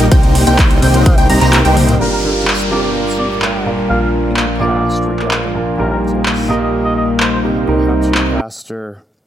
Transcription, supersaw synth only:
0.12 A#3 D#4 G4 C5 G5
0.47 A#3 D#4 G4 C5 G5
0.82 A#3 D#4 G4 C5 G5
1.18 A#3 D#4 G4 C5 G5
1.30 A#3 D#4 G4 C5 A#5
1.41 A#3 D#4 G4 C5 A#5
1.65 A#3 D#4 G4 C5 G5

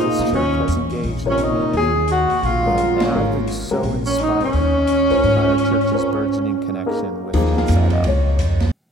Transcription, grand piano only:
Already playing: A#3 D#4 G#4 C5
1.26 C3 F4 A#4 C#5
2.66 F#3 G#3 C#4 A#4
3.15 G#3 C#4 F#4 A#4
3.71 G#3 C#4 F#4 A#4
5.10 F4 A#4 C5 C#5
5.94 C4 F4 A#4 C#5
6.86 A#3 D#4 G#4 A#4
7.34 F3 A#3 D#4 G#4
7.58 F5
7.93 D#5
8.08 C#5

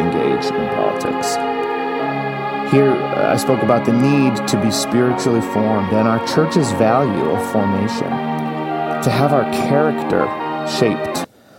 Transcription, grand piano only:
Already playing: F2 C4 G#4 C5 F5
0.05 F4
0.43 C3 G#5
0.83 C4
1.21 G#4 F5
1.60 F4
1.99 C#2 E5
2.39 C#4
2.75 C#5 D#5
3.16 G#3
3.54 G#2 C#5
3.94 C#4
4.32 C#5
4.52 D#5
4.71 G#4 E5
4.92 G#5
5.11 F#2 F#5
5.49 C#4
5.86 A#4 A#5
6.24 C#4
6.62 C#3 G#5
7.00 C#4
7.34 A#4 F#5
7.73 C#4
8.10 D#2 G5
8.49 D#4
8.69 F5
8.86 A#4 D#5
9.25 G4
9.62 A#2 G5
10.00 D#4 G#5
10.20 C6
10.39 A#4 A#5
10.77 G4
11.14 F2 G#5

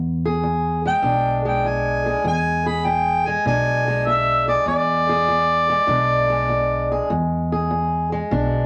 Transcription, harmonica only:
0.87 G5
1.47 G5
1.67 G#5
2.27 G#5
2.67 B5
2.86 G5
3.26 G#5
3.47 G#5
4.06 E5
4.48 D5
4.68 D5

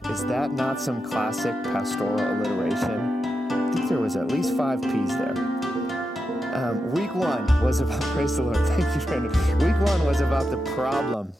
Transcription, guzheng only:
Already playing: E4 G4
0.04 D4
0.58 D4
1.11 D4
1.38 F4
1.64 G4
1.91 G4
2.18 F4
2.44 E4
2.71 F4
3.24 E4
3.50 D4
3.76 C4
4.29 C4
4.83 C4
5.09 F4
5.36 G4
5.62 G4
5.89 F4
6.16 E4
6.42 F4
6.96 E4
7.22 D4
7.48 D4
8.01 D4
8.54 D4
8.80 F4
9.07 G4
9.34 G4
9.60 F4
9.86 E4
10.13 F4
10.65 E4
10.92 D4

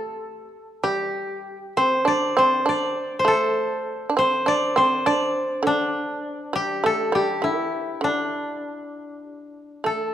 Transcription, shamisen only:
Already playing: A3
0.84 G3
1.77 C4
2.05 D4
2.37 C4
2.66 D4
3.03 C4
3.25 A3
4.09 D4
4.17 C4
4.46 D4
4.76 C4
5.06 D4
5.63 D3
6.53 G3
6.84 A3
7.12 G3
7.42 E3
8.01 D3
9.84 A3

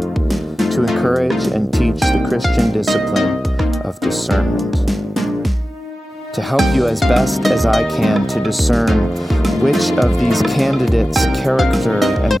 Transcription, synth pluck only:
2.02 G5
2.44 F5
2.88 D#5
3.16 D#5
6.59 G5
7.02 F5
7.45 D#5
7.73 D#5
11.16 G5
11.59 F5
12.02 D#5
12.31 C5

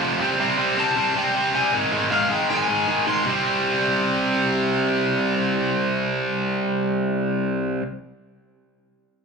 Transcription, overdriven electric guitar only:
0.80 A5
0.99 A5
1.18 G5
1.55 G#5
2.12 F5
2.31 G5
2.50 G#5
3.08 C6

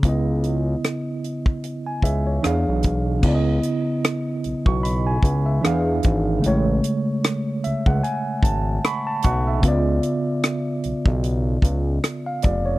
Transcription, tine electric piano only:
0.00 C#3 B3
0.06 E4 D#5
1.87 G#5
2.04 E5
2.27 C#5
2.42 E3 D4 G#4
2.46 F5
3.19 C#3 B3
3.25 E4 D5
3.35 D#5
4.67 C#6
4.83 B5
5.07 G#5
5.46 E5
5.61 E3 D4 G#4
5.66 F5
6.38 C#3 A3
6.44 G#3 C#5
7.64 E5
7.86 F#5
8.03 G#5
8.44 A5
8.85 B5 C#6
9.07 A5
9.24 F#5 C#6
9.47 E5
9.59 C#3 B3
9.65 F4 D5
12.26 F5
12.43 D5
12.66 C#5

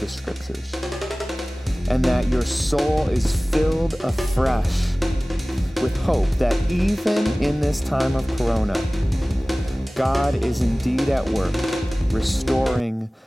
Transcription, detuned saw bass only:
Already playing: C2
1.67 F1
2.41 C2
2.60 F1
2.97 C2
3.16 F1
4.18 F1
4.65 F1
5.39 C2
5.58 F1
5.95 C2
6.14 F1
7.26 C2
7.44 C2
7.63 C2
8.38 G1
8.56 C2
8.94 G1
9.12 C2
10.15 C2
10.61 C2
11.36 G1
11.54 C2
11.92 G1
12.10 C2

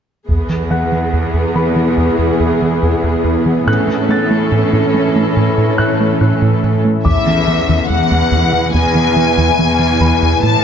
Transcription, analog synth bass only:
0.29 E2
0.49 E3
0.71 E3
0.92 E3
1.13 E2
1.34 E2
1.55 E3
1.76 E3
1.98 E2
2.19 E2
2.40 E2
2.62 E3
2.83 E2
3.04 E2
3.24 E2
3.46 E3
3.67 A2
3.88 A3
4.09 A3
4.31 A3
4.52 A2
4.73 A2
4.94 A3
5.16 A3
5.37 A2
5.58 A2
5.79 A2
6.00 A3
6.21 A2
6.42 A2
6.64 A2
6.85 A3
7.06 E2
7.27 E3
7.48 E3
7.69 E2
7.90 E2
8.11 E2
8.32 E2
8.53 E3
8.74 E2
8.95 E3
9.17 E3
9.38 E2
9.59 E3
9.79 E3
10.00 E2
10.22 E2
10.43 A2

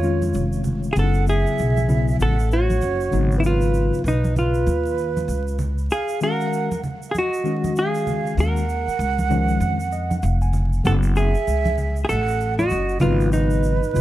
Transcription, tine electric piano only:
0.02 D#3 G#3 C#4 F4
0.95 C#3 F#3 B3 D#4
1.04 E4
1.87 C#3 F#3 B3 E4
3.11 C#3 F#3 B3 D#4
6.21 D#3 G#3 C#4 F#4
7.44 D#3 G#3 C#4 F#4
8.37 D#3 G#3 C#4 F#4
9.30 D#3 F3 G#3 C#4
9.92 D#5
10.10 F#5
10.23 F5
10.42 G#5
10.84 C#3 F#3 B3 E4
13.01 C#3 F#3 B3 D#4
13.93 C#3 F#3 A#3 F4

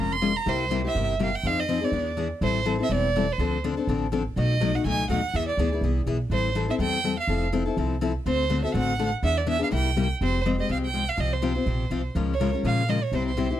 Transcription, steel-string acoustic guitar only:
Already playing: F3 G#3 C#4 F4 A#4
0.21 F3 G#3 C#4 F4 A#4
0.46 C3 G3 A#3 E4 G4
0.71 C3 G3 A#3 E4 G4
0.84 A#3 E4 G4
0.96 C3 G3 A#3 E4 G4
1.19 C3 G3 A#3 E4 G4
1.44 F3 C4 D#4 G#4
1.69 F3 C4 D#4 G#4
1.81 C4 D#4 G#4
1.93 E3 B3 D4 G#4
2.17 E3 B3 D4 G#4
2.42 E3 G3 C4 E4 A4
2.65 E3 G3 C4 E4 A4
2.79 C4 E4 A4
2.90 E3 G3 C4 E4 A4
3.16 E3 G3 C4 E4 A4
3.39 D3 F3 C4 D4 A4
3.64 D3 F3 C4 D4 A4
3.77 C4 D4 A4
3.88 D3 F3 C4 D4 A4
4.12 D3 F3 C4 D4 A4
4.37 B2 F#3 A3 D#4 F#4
4.60 B2 F#3 A3 D#4 F#4
4.74 A3 D#4 F#4
4.85 B2 F#3 A3 D#4 F#4
5.09 B2 F#3 A3 D#4 F#4
5.34 E3 B3 E4 G#4
5.59 E3 B3 E4 G#4
5.72 B3 E4 G#4
5.83 E3 B3 E4 G#4
6.07 E3 B3 E4 G#4
6.31 E3 G3 C4 E4 A4
6.55 E3 G3 C4 E4 A4
6.68 C4 E4 A4
6.80 E3 G3 C4 E4 A4
7.04 E3 G3 C4 E4 A4
7.28 F3 C4 E4 A4
7.52 F3 C4 E4 A4
7.66 C4 E4 A4
7.77 F3 C4 E4 A4
8.01 F3 C4 E4 A4
8.26 D3 A3 C4 F#4 A4
8.50 D3 A3 C4 F#4 A4
8.64 C4 F#4 A4
8.74 D3 A3 C4 F#4 A4
8.99 D3 A3 C4 F#4 A4
9.23 E3 B3 D4 G#4
9.47 E3 B3 D4 G#4
9.59 B3 D4 G#4
9.71 C3 G3 A#3 E4 G4
9.97 C3 G3 A#3 E4 G4
10.21 F3 G#3 C4 G4
10.46 F3 G#3 C4 G4
10.58 G#3 C4 G4
10.69 F3 G#3 C4 G4
10.93 F3 G#3 C4 G4
11.17 C3 F3 C4 F4 G4
11.42 C3 F3 C4 F4 G4
11.55 C4 F4
11.66 C3 F3 C4 F4 G4
11.91 C3 F3 C4 F4 G4
12.15 C#3 F3 G#3 C#4 F4 A#4
12.40 C#3 F3 G#3 C#4 F4 A#4
12.53 G#3 C#4 A#4
12.65 C#3 F3 G#3 C#4 F4 A#4
12.88 C#3 F3 G#3 C#4 F4 A#4
13.13 C3 G3 C4 E4 G4
13.37 C3 G3 C4 E4 G4
13.50 C4 E4 G4

